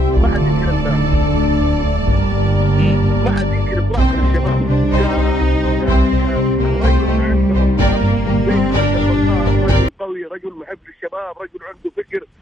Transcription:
Already playing: double bass section C2, cello section C2, detuned saw bass C2, ambient pad G3 C4 G4 E5, french horn section G4, viola section C5 E5, violin section G5
0.16 detuned saw bass D1, double bass section D2, analog synth bass D2, cello section D2, ambient pad D3 A3 D5 A5, french horn section F4, viola section A4 D5, violin section D5 A5, taiko
0.41 analog synth bass D3
0.65 analog synth bass D2
0.87 analog synth bass D3, french horn section D#4
1.11 analog synth bass D2, french horn section D4, taiko
1.36 analog synth bass D3
1.60 analog synth bass D2
1.83 analog synth bass D2, french horn section A3
2.07 double bass section G1, detuned saw bass G1, cello section G2, analog synth bass G2, french horn section G3, ambient pad A#3, viola section A#4, taiko
2.32 analog synth bass G3
2.56 analog synth bass G2
2.80 analog synth bass G3
3.03 analog synth bass G2, taiko
3.28 analog synth bass G3
3.51 analog synth bass G2
3.75 analog synth bass G2
3.98 double bass section C2, detuned saw bass C2, analog synth bass C2, ambient pad G3 C4 G4 C5, cello section C4, french horn section G4 C5, viola section C5, violin section C5 G5, taiko
4.21 double bass section C2, analog synth bass C2, violin section G4 D#5, viola section C5
4.45 double bass section C2, analog synth bass C3, violin section D#4 C5, viola section C5
4.69 double bass section C2, analog synth bass C3, cello section D4, violin section G4 D#5, viola section C5
4.93 analog synth bass C2, double bass section C2, cello section D#4, viola section C5, violin section C5 G5
5.17 analog synth bass C2, double bass section C2, violin section G4 D#5, viola section C5
5.41 analog synth bass C2
5.64 analog synth bass C2, double bass section C2, violin section G4 D#5, viola section C5
5.88 analog synth bass C2, double bass section C2, cello section C4, viola section C5, violin section C5 G5, taiko
6.12 double bass section C2, analog synth bass C2, violin section G4 D#5, viola section C5
6.36 double bass section C2, analog synth bass C3, violin section D#4 C5, viola section C5
6.60 double bass section C2, analog synth bass C3, cello section A#3, violin section G4 D#5, viola section C5
6.83 analog synth bass C2, double bass section C2, cello section A3, viola section C5, violin section C5 G5
7.07 analog synth bass C2, double bass section C2, violin section G4 D#5, viola section C5
7.31 analog synth bass C2, cello section G3
7.55 analog synth bass C2, double bass section C2, violin section G4 D#5, viola section C5
7.79 detuned saw bass G1, double bass section G1, analog synth bass G2, ambient pad A#2 G3 G4 D5, cello section A#3, french horn section G4 D5, viola section A#4, violin section D5 G5, taiko
8.02 double bass section G1, analog synth bass G2, viola section A#4, violin section A#4 D5
8.26 double bass section G1, analog synth bass G3, violin section G4 A#4, viola section A#4
8.50 double bass section G1, analog synth bass G3, cello section C4, viola section A#4, violin section A#4 D5
8.74 double bass section G1, analog synth bass G2, cello section D4, viola section A#4, violin section D5 G5
8.98 double bass section G1, analog synth bass G2, viola section A#4, violin section A#4 D5
9.22 analog synth bass G2
9.45 double bass section G1, analog synth bass G2, viola section A#4, violin section A#4 D5
9.69 double bass section G1, analog synth bass G2, cello section C4, viola section A#4, violin section D5 G5, taiko

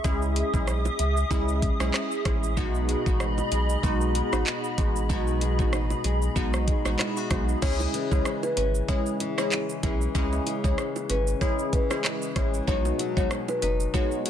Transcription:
Already playing: analog synth pad G#4 E5
0.04 sub bass C#2, synth pluck G#3 C#4 E4 G#4, analog synth pad D#6, kick, shaker
0.22 shaker
0.36 closed hi-hat, shaker
0.53 sub bass B1, synth pluck G#3 C#4 E4 G#4, kick, shaker
0.68 cross-stick, shaker
0.85 high bongo, shaker
0.99 sub bass C#2, closed hi-hat, low bongo, shaker
1.17 shaker
1.30 sub bass C#2, synth pluck G#3 C#4 E4 G#4, kick, shaker
1.48 shaker
1.62 kick, closed hi-hat, shaker
1.80 sub bass B1, synth pluck G#3 C#4 E4 G#4, cross-stick, high bongo, shaker
1.94 cross-stick, clap, shaker
2.11 shaker
2.25 sub bass A1, synth pluck G#3 C#4 E4 G#4, kick, cross-stick, closed hi-hat, high bongo, low bongo, shaker
2.43 shaker
2.57 sub bass B1, nylon-string guitar B2, synth pluck G#3 B3 D#4 F#4, analog synth pad D#5 B5, kick, shaker
2.75 shaker
2.89 nylon-string guitar G#3, closed hi-hat, shaker
3.06 sub bass A1, synth pluck G#3 B3 D#4 F#4, kick, shaker
3.20 nylon-string guitar D#4, cross-stick, shaker
3.38 high bongo, shaker
3.52 sub bass B1, nylon-string guitar G#3, closed hi-hat, low bongo, shaker
3.69 shaker
3.83 sub bass B1, synth pluck G#3 B3 D#4 F#4, nylon-string guitar D#4, kick, shaker
4.01 shaker
4.15 nylon-string guitar G#3, closed hi-hat, shaker
4.32 sub bass A1, synth pluck G#3 B3 D#4 F#4, cross-stick, high bongo, shaker
4.47 nylon-string guitar F#4, clap, shaker
4.64 shaker
4.78 sub bass A1, synth pluck G#3 B3 D#4 F#4, nylon-string guitar G#3, kick, closed hi-hat, high bongo, low bongo, shaker
4.96 shaker
5.09 sub bass B1, nylon-string guitar B2, synth pluck G#3 B3 D#4 F#4, kick, shaker
5.27 shaker
5.41 nylon-string guitar G#3, closed hi-hat, shaker
5.59 sub bass A1, synth pluck G#3 B3 D#4 F#4, kick, shaker
5.73 nylon-string guitar D#4, cross-stick, shaker
5.90 high bongo, shaker
6.04 sub bass B1, nylon-string guitar G#3, closed hi-hat, low bongo, shaker
6.22 shaker
6.36 sub bass B1, synth pluck G#3 B3 D#4 F#4, nylon-string guitar D#4, kick, shaker
6.54 cross-stick, shaker
6.68 nylon-string guitar G#3, kick, closed hi-hat, shaker
6.85 sub bass A1, synth pluck G#3 B3 D#4 F#4, cross-stick, high bongo, shaker
6.99 nylon-string guitar E4, cross-stick, clap, shaker
7.17 nylon-string guitar F#4, shaker
7.30 sub bass B1, synth pluck G#3 B3 D#4 F#4, nylon-string guitar G#3, kick, cross-stick, closed hi-hat, high bongo, low bongo, shaker
7.49 shaker
7.62 sub bass C#2, nylon-string guitar C#3 C#4, synth pluck G#3 C#4 E4 G#4, marimba C#5, kick, crash, shaker
7.80 high bongo, shaker
7.94 nylon-string guitar E3, closed hi-hat, high bongo, shaker
8.11 sub bass C#2, synth pluck G#3 C#4 E4 G#4, marimba C#5, kick, shaker
8.25 nylon-string guitar G#3, cross-stick, shaker
8.43 marimba B4, high bongo, shaker
8.57 sub bass G#1, nylon-string guitar C#4, marimba B4, closed hi-hat, low bongo, shaker
8.75 shaker
8.88 synth pluck G#3 C#4 E4 G#4, nylon-string guitar G#3, marimba C#5, kick, shaker
9.06 shaker
9.20 nylon-string guitar E3, closed hi-hat, high bongo, shaker
9.38 synth pluck G#3 C#4 E4 G#4, marimba C#5, cross-stick, high bongo, shaker
9.52 nylon-string guitar G#3, clap, shaker
9.69 shaker
9.83 sub bass B1, nylon-string guitar E3, synth pluck G#3 C#4 E4 G#4, kick, closed hi-hat, high bongo, low bongo, shaker
10.01 shaker
10.15 sub bass C#2, nylon-string guitar C#3 C#4, synth pluck G#3 C#4 E4 G#4, kick, shaker
10.33 high bongo, shaker
10.46 nylon-string guitar E3, closed hi-hat, high bongo, shaker
10.64 sub bass C#2, synth pluck G#3 C#4 E4 G#4, marimba C#5, kick, shaker
10.78 nylon-string guitar G#3, cross-stick, shaker
10.96 high bongo, shaker
11.10 sub bass G#1, nylon-string guitar C#4, marimba B4, closed hi-hat, low bongo, shaker
11.27 shaker
11.41 synth pluck G#3 C#4 E4 G#4, nylon-string guitar G#3, marimba C#5, kick, shaker
11.59 shaker
11.73 nylon-string guitar E3, marimba B4, kick, closed hi-hat, high bongo, shaker
11.90 synth pluck G#3 C#4 E4 G#4, cross-stick, high bongo, shaker
12.04 nylon-string guitar G#3, cross-stick, clap, shaker
12.22 shaker
12.36 sub bass A1, nylon-string guitar E3, synth pluck G#3 C#4 E4 G#4, marimba C#5, kick, cross-stick, closed hi-hat, high bongo, low bongo, shaker
12.54 shaker
12.67 sub bass B1, nylon-string guitar B2 D#4, synth pluck G#3 B3 D#4 F#4, marimba C#5, kick, shaker
12.85 high bongo, shaker
12.99 nylon-string guitar F#3, closed hi-hat, high bongo, shaker
13.17 sub bass B1, synth pluck G#3 B3 D#4 F#4, marimba C#5, kick, shaker
13.31 nylon-string guitar G#3, cross-stick, shaker
13.48 marimba B4, high bongo, shaker
13.62 sub bass F#1, nylon-string guitar D#4, marimba B4, closed hi-hat, low bongo, shaker
13.80 shaker
13.94 synth pluck G#3 B3 D#4 F#4, nylon-string guitar G#3, marimba C#5, kick, shaker
14.11 shaker
14.26 nylon-string guitar F#3, closed hi-hat, high bongo, shaker

